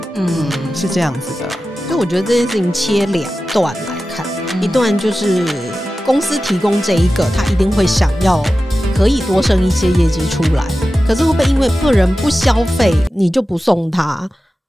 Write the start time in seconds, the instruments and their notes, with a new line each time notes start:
Already playing: ambient pad A2 E3 C4 G4, analog synth lead D5, synth texture D5 D6, riser
0.03 synth pluck C4, kick, closed hi-hat
0.15 analog polysynth A3 C4 E4 G4, closed hi-hat
0.28 synth pluck G3, cross-stick, open hi-hat
0.40 closed hi-hat
0.52 analog polysynth A3 C4 E4 G4, synth pluck A3, analog synth lead C5, kick, clap, closed hi-hat
0.65 synth pluck C4, closed hi-hat
0.77 open hi-hat
0.90 synth pluck G3, closed hi-hat
1.02 ambient pad D2 D3 F4, synth pluck A3, analog polysynth C4 D4 F4 A4, analog synth lead B4, kick, closed hi-hat
1.15 cross-stick, closed hi-hat
1.27 synth pluck C4, open hi-hat
1.39 analog polysynth C4 D4 F4 A4
1.51 synth pluck D4, kick, clap, closed hi-hat
1.64 synth pluck A3, closed hi-hat
1.76 analog polysynth C4 D4 F4 B4, open hi-hat
1.89 synth pluck C4, closed hi-hat
2.01 synth pluck D4, kick, closed hi-hat
2.14 analog polysynth C4 D4 F4 A4, closed hi-hat
2.26 synth pluck A3, cross-stick, open hi-hat
2.39 clap, closed hi-hat
2.51 synth pluck C4, analog polysynth C4 D4 F4 A4, kick, clap, closed hi-hat
2.63 synth pluck D4, closed hi-hat
2.76 open hi-hat
2.88 synth pluck A3, closed hi-hat
3.00 ambient pad E2 E3 B3 G#4, synth pluck G#3, analog polysynth B3 E4 G#4 B4, analog synth lead E5, kick, closed hi-hat
3.13 cross-stick, closed hi-hat
3.25 synth pluck B3, open hi-hat
3.38 analog polysynth B3 E4 G#4 B4, closed hi-hat
3.50 synth pluck E4, kick, clap, closed hi-hat
3.63 synth pluck G#3, closed hi-hat
3.75 analog polysynth B3 E4 G#4 D5, analog synth lead E5, open hi-hat
3.87 synth pluck B3, closed hi-hat
3.99 synth pluck G#3, analog polysynth B3 E4 G#4 B4, analog synth lead E5, kick, closed hi-hat
4.12 closed hi-hat
4.24 synth pluck B3, cross-stick, open hi-hat
4.37 analog polysynth B3 E4 G#4 B4, closed hi-hat
4.49 synth pluck E4, kick, clap, closed hi-hat
4.62 synth pluck G#3, closed hi-hat
4.74 analog polysynth B3 E4 G#4 D5, analog synth lead E5, open hi-hat
4.87 synth pluck B3, closed hi-hat
4.99 ambient pad G2 G4, synth pluck G3, analog polysynth B3 E4 G4 B4, analog synth lead E5, kick, closed hi-hat
5.12 cross-stick, closed hi-hat
5.24 synth pluck B3, open hi-hat
5.36 analog polysynth B3 E4 G4 B4, closed hi-hat
5.48 synth pluck G3, analog polysynth B3 E4 G4 B4, analog synth lead E5, kick, clap, closed hi-hat
5.61 closed hi-hat
5.73 synth pluck B3, open hi-hat
5.86 analog polysynth B3 E4 G4 B4, closed hi-hat
5.98 synth pluck G3, analog polysynth B3 E4 G4 B4, analog synth lead E5, kick, closed hi-hat
6.11 closed hi-hat
6.23 synth pluck G3, analog polysynth B3 E4 G4 B4, analog synth lead E5, cross-stick, open hi-hat
6.35 clap, closed hi-hat
6.47 synth pluck G3, analog polysynth B3 E4 G4 B4, analog synth lead E5, kick, clap, closed hi-hat
6.60 closed hi-hat
6.72 synth pluck G3, analog polysynth B3 E4 G4 B4, analog synth lead E5, open hi-hat
6.85 closed hi-hat
6.97 synth pluck G3, ambient pad A3 C4 G4, analog polysynth A3 C4 E4 G4, analog synth lead C5, kick, closed hi-hat, crash, tambourine, sub drop
7.09 closed hi-hat, tambourine
7.22 analog synth bass A1, synth pluck A3, open hi-hat, tambourine
7.34 analog synth bass A1, analog polysynth A3 C4 E4 G4, closed hi-hat, tambourine
7.47 synth pluck C4, kick, clap, closed hi-hat, tambourine
7.59 synth pluck G3, cross-stick, closed hi-hat
7.72 analog synth bass A1, analog polysynth A3 C4 E4 A4, analog synth lead D5, open hi-hat, tambourine
7.84 analog synth bass A2, synth pluck A3, closed hi-hat, tambourine
7.96 synth pluck C4, kick, closed hi-hat, tambourine
8.08 analog polysynth A3 C4 E4 G4, cross-stick, closed hi-hat, tambourine
8.21 analog synth bass A1, synth pluck G3, open hi-hat, tambourine
8.34 analog synth bass A1, closed hi-hat, tambourine
8.46 synth pluck A3, analog polysynth A3 C4 E4 G4, analog synth lead C5, kick, clap, closed hi-hat, tambourine
8.59 synth pluck C4, closed hi-hat
8.70 analog synth bass A1, open hi-hat, tambourine
8.83 analog synth bass A1, synth pluck G3, closed hi-hat, tambourine
8.95 ambient pad D3 A3 F4, synth pluck A3, analog polysynth C4 D4 F4 A4, analog synth lead B4, kick, closed hi-hat, tambourine
9.08 closed hi-hat, tambourine
9.20 analog synth bass D2, synth pluck C4, open hi-hat, tambourine
9.33 analog synth bass D2, analog polysynth C4 D4 F4 A4, closed hi-hat, tambourine
9.45 synth pluck D4, kick, clap, closed hi-hat, tambourine
9.58 synth pluck A3, cross-stick, closed hi-hat
9.70 analog synth bass D2, analog polysynth C4 D4 F4 B4, open hi-hat, tambourine
9.83 analog synth bass D1, synth pluck C4, closed hi-hat, tambourine
9.95 synth pluck D4, kick, closed hi-hat, tambourine
10.07 analog polysynth C4 D4 F4 A4, closed hi-hat, tambourine
10.19 analog synth bass D2, synth pluck A3, open hi-hat, tambourine
10.32 analog synth bass D2, cross-stick, closed hi-hat, tambourine
10.44 synth pluck C4, analog polysynth C4 D4 F4 A4, kick, clap, closed hi-hat, tambourine
10.57 synth pluck D4, closed hi-hat
10.69 analog synth bass D2, open hi-hat, tambourine
10.82 analog synth bass D2, synth pluck A3, cross-stick, closed hi-hat, tambourine
10.94 ambient pad E3 E4 G#4 B4, synth pluck G#3, analog polysynth B3 E4 G#4 B4, analog synth lead E5, kick, closed hi-hat, tambourine
11.07 closed hi-hat, tambourine
11.19 analog synth bass E2, synth pluck B3, open hi-hat, tambourine
11.31 analog synth bass E2, analog polysynth B3 E4 G#4 B4, closed hi-hat, tambourine
11.43 synth pluck E4, kick, clap, closed hi-hat, tambourine
11.56 synth pluck G#3, cross-stick, closed hi-hat
11.68 analog synth bass E2, analog polysynth B3 E4 G#4 D5, analog synth lead E5, open hi-hat, tambourine
11.81 analog synth bass E1, synth pluck B3, closed hi-hat, tambourine
11.93 synth pluck E4, kick, closed hi-hat, tambourine
12.06 analog polysynth B3 E4 G#4 B4, cross-stick, closed hi-hat, tambourine
12.18 analog synth bass E2, synth pluck G#3, open hi-hat, tambourine
12.30 analog synth bass E2, closed hi-hat, tambourine
12.42 analog polysynth B3 E4 G#4 B4, synth pluck B3, analog synth lead E5, kick, clap, closed hi-hat, tambourine
12.55 synth pluck E4, closed hi-hat
12.67 analog synth bass E2, open hi-hat, tambourine
12.80 analog synth bass E2, synth pluck G#3, closed hi-hat, tambourine
12.92 ambient pad G3 D4 B4, synth pluck G3, analog polysynth D4 E4 G4 B4, analog synth lead D5, kick, closed hi-hat, tambourine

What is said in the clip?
嗯，是这样子的。所以我觉得这件事情切两段来看，一段就是公司提供这一个，他一定会想要可以多生一些业绩出来，可是会不会因为客人不消费，你就不送他？